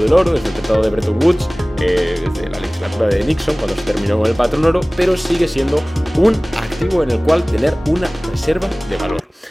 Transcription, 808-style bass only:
0.07 F1
1.02 F2
1.31 D#1
1.59 F1
1.78 F1
2.54 D#1
2.64 F2
3.11 F1
4.06 F2
4.35 D#1
4.63 D#1
4.82 D#1
5.58 C#2
5.68 D#2
6.15 D#1
7.10 D#2
7.38 C#2
7.67 D#1
7.86 D#1
8.62 A#1
8.72 F1

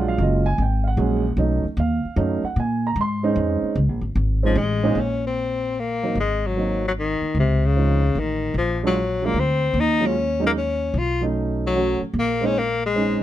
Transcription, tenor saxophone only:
4.46 F3
4.58 G#3
5.00 C#4
5.27 C4
5.79 A#3
6.20 G#3
6.47 F#3
6.88 F#3
6.99 D#3
7.39 C3
7.66 C#3
8.19 D#3
8.58 F3
8.86 F#3
9.26 A#3
9.39 C4
9.80 D#4
10.06 C#4
10.46 A#3
10.57 C#4
10.98 F4
11.67 F#3
12.19 A#3
12.45 C#4
12.58 A#3
12.86 G#3

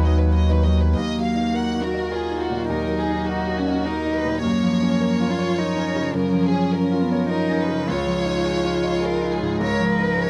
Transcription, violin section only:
0.05 D#5
0.18 B4
0.34 D#5
0.50 B4
0.64 D#5
0.79 B4
0.96 D#5
1.23 F5
1.53 F#5
1.82 A#4
2.12 G#4
2.41 F#4
2.69 A#4
2.98 G#4
3.26 F#4
3.85 A#4
4.14 B4
4.43 C#5
6.16 A#4
6.45 G#4
6.72 A#4
7.30 A#4
7.59 B4
7.90 C#5
9.04 A#4
9.32 G#4
9.63 C#5
9.91 B4
10.21 C#5

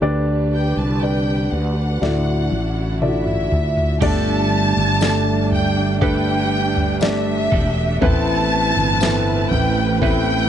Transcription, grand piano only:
0.02 D3 D4 G4 B4 D5
1.02 D4 G4 B4 D5
2.02 A2 E4 F#4 A4 D5
3.01 E4 F4 A4 D5
3.08 F#4
4.02 G2 D3 A3 D4 G4 A4 D5
5.01 A3 D4 G4 A4 D5
6.02 A3 D4 G4 A4 B4
7.01 A3 D4 G4 A4 D5
8.01 A2 E3 B3 C4 E4 A4 B4
9.01 B3 C4 E4 A4 B4
10.02 B3 C4 E4 A4 B4

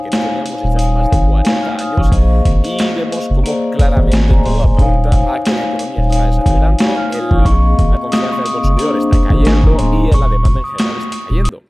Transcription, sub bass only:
0.64 D#1
1.12 G#1
1.97 A1
2.12 A#1
2.45 G#1
3.30 F#1
3.97 G#1
4.12 G#1
4.45 D1
4.79 D#1
5.97 D#1
6.46 G#1
7.31 A1
7.45 A#1
7.79 G#1
8.64 F#1
9.30 G#1
9.45 G#1
9.78 D1
10.12 D#1
11.30 D#1

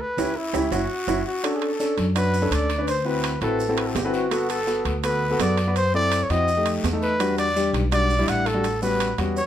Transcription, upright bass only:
0.17 C#2
0.53 C#2
0.71 F#1
1.07 F#1
1.97 F#2
2.51 D2
3.41 A1
3.95 G1
4.85 D2
5.39 F#2
6.30 F2
6.84 E2
7.73 B1
8.27 A1
9.18 E2

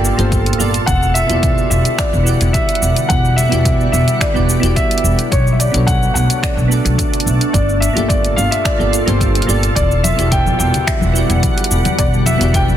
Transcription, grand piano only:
Already playing: G5
0.86 F#5
1.14 E5
1.70 E5
1.98 D5
2.53 E5
3.09 F#5
3.36 E5
3.92 E5
4.21 D5
4.76 E5
5.32 C#5
5.52 E5
5.59 D5
5.87 F#5
6.14 F#5
6.42 D5
7.53 D5
7.80 E5
8.08 D5
8.36 F5
8.51 E5
8.65 D5
9.75 D5
10.04 E5
10.31 G5
10.59 G5
10.87 E5
11.98 D5
12.26 E5
12.54 G5

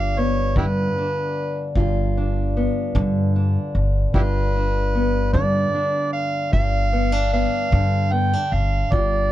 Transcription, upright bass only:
Already playing: G1
0.56 G2
1.76 G1
2.95 G2
3.75 G1
4.14 G1
5.34 G2
6.53 G1
7.73 G2
8.52 G1
8.93 G1

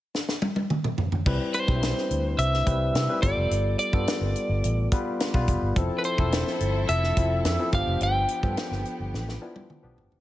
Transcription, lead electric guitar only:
1.54 C5
2.39 E5
3.22 D5
3.79 D5
5.98 B4
6.05 C5
6.89 E5
7.75 F5
8.03 G5

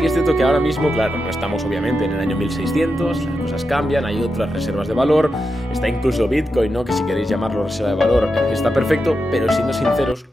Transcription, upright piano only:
Already playing: F#2 B3 D4
0.02 D4
0.40 B3
0.77 E2
1.14 B3
1.51 D4
1.89 B3
2.27 B2
2.64 B3
3.01 D3
3.39 B3
3.77 E2
4.16 B3
4.55 C#4
4.93 B3
5.33 B1
5.72 B3
6.12 D4
6.52 B3
6.89 F#2 A4
7.09 C#4
7.29 A3
7.49 E4
7.86 C#4
8.01 A3 C#5
8.21 E4
8.37 C#3 C#5
8.58 C#4
8.77 A3
8.96 E4
9.32 C#4
9.48 A3 E5
9.69 E4
9.85 B1 D5
10.04 D4

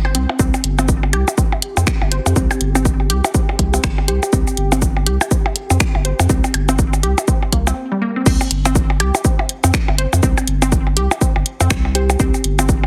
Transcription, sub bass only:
Already playing: G1
0.15 C2
0.39 C2
0.64 G1
1.13 C2
1.77 F2
2.01 G1
2.26 F2
2.36 C2
2.61 G1
3.10 C2
3.59 C2
3.84 G1
4.08 C2
4.33 C2
4.57 G1
5.06 C2
5.70 F2
5.95 G1
6.20 F2
6.29 C2
6.54 G1
7.03 C2
7.52 C2
8.26 C2
8.51 G1
9.00 C2
9.64 F2
9.88 G1
10.13 F2
10.23 C2
10.47 G1
10.97 C2
11.36 G1
11.61 F2
11.70 C2
12.20 C2
12.44 G1

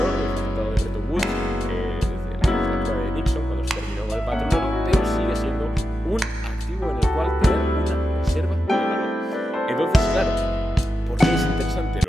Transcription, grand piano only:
Already playing: F#3 G#3 B3 C#4 E4
1.16 F#3 G#3 A#3
1.21 C#4 E4
1.26 B3
2.42 F#3 G#3 A#3
2.46 C#4 E4
2.51 B3
4.12 E5
4.32 A#3 C#4 F#5
4.53 C#4 E4 G#5
4.72 D#4 F#4
4.91 G3 A3 B3
4.96 D4 E4
6.82 E4 G4
7.03 F#4 A4
7.25 G4 B4
7.41 F#3 A3 C4 D4
7.47 G3 E4
8.67 G3 A3 C4 G5
8.72 D4 E4
9.32 B4 D5
9.54 A4 C5
9.75 F#4 A4
9.95 E3 G#3 B3 E5
11.20 E3 G#3 B3 F#5

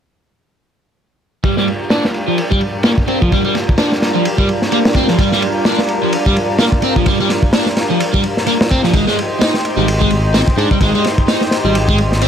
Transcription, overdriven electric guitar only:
1.44 G3
1.57 G3
1.91 D4
2.28 F3
2.51 G3
2.85 A#3
3.08 C4
3.21 F3
3.32 G3
3.45 G3
3.78 D4
4.15 F3
4.39 G3
4.73 A#3
4.96 C4
5.09 F3
5.19 G3
5.32 G3
5.66 D4
6.03 F3
6.26 G3
6.60 A#3
6.83 C4
6.97 F3
7.07 G3
7.20 G3
7.54 D4
7.91 F3
8.14 G3
8.47 A#3
8.71 C4
8.84 F3
8.94 G#3
9.07 G#3
9.41 D#4
9.77 G3
10.01 G#3
10.35 C4
10.58 D4
10.71 G3
10.82 G#3
10.95 G#3
11.28 D#4
11.65 G3
11.89 G#3
12.22 C4

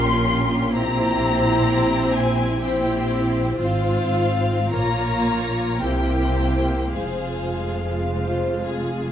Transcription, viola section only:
Already playing: C#4 F4
0.73 C4 E4
2.61 C4 E4
3.61 C4 F4
4.72 A#3 F4
5.81 A#3 E4
6.93 G#3 F4

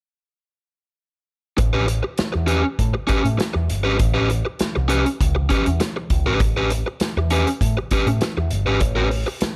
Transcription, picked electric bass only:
1.59 A1
2.19 muted picked electric bass stroke
2.35 E2
2.79 A2
3.10 muted picked electric bass stroke
3.25 A2
3.55 E2
3.69 G1
3.86 G#1
4.00 A1
4.61 muted picked electric bass stroke
4.77 C2
5.21 C#2
5.67 E2
6.11 C#2
6.27 G#1
6.41 A1
7.01 muted picked electric bass stroke
7.17 E2
7.61 A2
7.91 muted picked electric bass stroke
8.07 A2
8.37 E2
8.51 G1
8.67 G#1
8.82 A1
9.42 muted picked electric bass stroke

